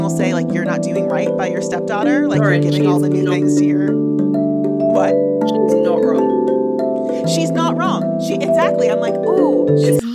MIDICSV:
0, 0, Header, 1, 3, 480
1, 0, Start_track
1, 0, Key_signature, 1, "major"
1, 0, Tempo, 306435
1, 772, Time_signature, 12, 3, 24, 8
1, 15655, End_track
2, 0, Start_track
2, 0, Title_t, "Marimba"
2, 0, Program_c, 0, 12
2, 7521, Note_on_c, 0, 76, 93
2, 7761, Note_off_c, 0, 76, 0
2, 7763, Note_on_c, 0, 74, 92
2, 7963, Note_on_c, 0, 71, 101
2, 7979, Note_off_c, 0, 74, 0
2, 8421, Note_off_c, 0, 71, 0
2, 8683, Note_on_c, 0, 69, 77
2, 8907, Note_on_c, 0, 72, 93
2, 8942, Note_off_c, 0, 69, 0
2, 9148, Note_off_c, 0, 72, 0
2, 9161, Note_on_c, 0, 71, 85
2, 9369, Note_on_c, 0, 69, 92
2, 9421, Note_off_c, 0, 71, 0
2, 9618, Note_off_c, 0, 69, 0
2, 9630, Note_on_c, 0, 67, 78
2, 9746, Note_off_c, 0, 67, 0
2, 9862, Note_on_c, 0, 66, 76
2, 10131, Note_off_c, 0, 66, 0
2, 10139, Note_on_c, 0, 67, 70
2, 10643, Note_off_c, 0, 67, 0
2, 13286, Note_on_c, 0, 76, 100
2, 13506, Note_on_c, 0, 74, 92
2, 13517, Note_off_c, 0, 76, 0
2, 13723, Note_off_c, 0, 74, 0
2, 13762, Note_on_c, 0, 71, 100
2, 14464, Note_on_c, 0, 69, 82
2, 14486, Note_off_c, 0, 71, 0
2, 14686, Note_on_c, 0, 72, 89
2, 14703, Note_off_c, 0, 69, 0
2, 14910, Note_off_c, 0, 72, 0
2, 14924, Note_on_c, 0, 71, 81
2, 15148, Note_off_c, 0, 71, 0
2, 15155, Note_on_c, 0, 69, 90
2, 15407, Note_off_c, 0, 69, 0
2, 15412, Note_on_c, 0, 71, 91
2, 15655, Note_off_c, 0, 71, 0
2, 15655, End_track
3, 0, Start_track
3, 0, Title_t, "Kalimba"
3, 0, Program_c, 1, 108
3, 0, Note_on_c, 1, 52, 75
3, 0, Note_on_c, 1, 64, 61
3, 297, Note_off_c, 1, 52, 0
3, 307, Note_on_c, 1, 59, 73
3, 309, Note_on_c, 1, 71, 58
3, 538, Note_off_c, 1, 64, 0
3, 778, Note_on_c, 1, 55, 75
3, 780, Note_off_c, 1, 59, 0
3, 1023, Note_off_c, 1, 71, 0
3, 1028, Note_on_c, 1, 74, 61
3, 1257, Note_off_c, 1, 55, 0
3, 1477, Note_off_c, 1, 74, 0
3, 1496, Note_on_c, 1, 74, 66
3, 1500, Note_on_c, 1, 67, 77
3, 1724, Note_on_c, 1, 72, 61
3, 1979, Note_off_c, 1, 67, 0
3, 1980, Note_on_c, 1, 71, 76
3, 2218, Note_off_c, 1, 74, 0
3, 2453, Note_off_c, 1, 72, 0
3, 2458, Note_on_c, 1, 67, 63
3, 2460, Note_off_c, 1, 71, 0
3, 2674, Note_off_c, 1, 67, 0
3, 2693, Note_on_c, 1, 67, 70
3, 3177, Note_on_c, 1, 62, 70
3, 3178, Note_on_c, 1, 74, 58
3, 3421, Note_off_c, 1, 67, 0
3, 3660, Note_off_c, 1, 62, 0
3, 3666, Note_on_c, 1, 50, 78
3, 3901, Note_off_c, 1, 74, 0
3, 3908, Note_on_c, 1, 69, 66
3, 4145, Note_off_c, 1, 50, 0
3, 4366, Note_off_c, 1, 69, 0
3, 4385, Note_on_c, 1, 62, 70
3, 4385, Note_on_c, 1, 69, 65
3, 4635, Note_on_c, 1, 67, 64
3, 4865, Note_off_c, 1, 62, 0
3, 4882, Note_on_c, 1, 66, 72
3, 5106, Note_off_c, 1, 69, 0
3, 5351, Note_off_c, 1, 67, 0
3, 5354, Note_off_c, 1, 66, 0
3, 5360, Note_on_c, 1, 62, 63
3, 5572, Note_off_c, 1, 62, 0
3, 5591, Note_on_c, 1, 62, 70
3, 6073, Note_on_c, 1, 69, 56
3, 6078, Note_on_c, 1, 57, 66
3, 6313, Note_off_c, 1, 62, 0
3, 6553, Note_off_c, 1, 57, 0
3, 6562, Note_on_c, 1, 55, 79
3, 6790, Note_off_c, 1, 69, 0
3, 6802, Note_on_c, 1, 76, 63
3, 7035, Note_off_c, 1, 55, 0
3, 7274, Note_on_c, 1, 67, 76
3, 7515, Note_off_c, 1, 76, 0
3, 7751, Note_off_c, 1, 67, 0
3, 7758, Note_on_c, 1, 71, 71
3, 7993, Note_off_c, 1, 71, 0
3, 8480, Note_on_c, 1, 81, 62
3, 8484, Note_on_c, 1, 57, 77
3, 8955, Note_off_c, 1, 57, 0
3, 8955, Note_on_c, 1, 64, 70
3, 8955, Note_on_c, 1, 69, 62
3, 9193, Note_off_c, 1, 81, 0
3, 9430, Note_off_c, 1, 64, 0
3, 9441, Note_on_c, 1, 60, 83
3, 9670, Note_off_c, 1, 69, 0
3, 9686, Note_on_c, 1, 81, 69
3, 9913, Note_off_c, 1, 60, 0
3, 10148, Note_on_c, 1, 72, 77
3, 10395, Note_off_c, 1, 81, 0
3, 10625, Note_off_c, 1, 72, 0
3, 10638, Note_on_c, 1, 76, 78
3, 10870, Note_off_c, 1, 76, 0
3, 11105, Note_on_c, 1, 71, 64
3, 11342, Note_on_c, 1, 52, 72
3, 11345, Note_on_c, 1, 76, 62
3, 11821, Note_off_c, 1, 52, 0
3, 11822, Note_off_c, 1, 71, 0
3, 11830, Note_on_c, 1, 64, 66
3, 11834, Note_on_c, 1, 59, 72
3, 12062, Note_off_c, 1, 76, 0
3, 12299, Note_on_c, 1, 55, 80
3, 12306, Note_off_c, 1, 59, 0
3, 12543, Note_off_c, 1, 64, 0
3, 12554, Note_on_c, 1, 76, 67
3, 12778, Note_off_c, 1, 55, 0
3, 13023, Note_on_c, 1, 67, 79
3, 13264, Note_off_c, 1, 76, 0
3, 13498, Note_off_c, 1, 67, 0
3, 13501, Note_on_c, 1, 71, 77
3, 13976, Note_off_c, 1, 71, 0
3, 13976, Note_on_c, 1, 74, 66
3, 14218, Note_on_c, 1, 79, 61
3, 14222, Note_on_c, 1, 67, 76
3, 14675, Note_off_c, 1, 67, 0
3, 14685, Note_on_c, 1, 62, 72
3, 14691, Note_off_c, 1, 74, 0
3, 14694, Note_on_c, 1, 67, 59
3, 14931, Note_off_c, 1, 79, 0
3, 15165, Note_off_c, 1, 62, 0
3, 15168, Note_on_c, 1, 50, 78
3, 15408, Note_off_c, 1, 67, 0
3, 15411, Note_on_c, 1, 71, 69
3, 15645, Note_off_c, 1, 50, 0
3, 15655, Note_off_c, 1, 71, 0
3, 15655, End_track
0, 0, End_of_file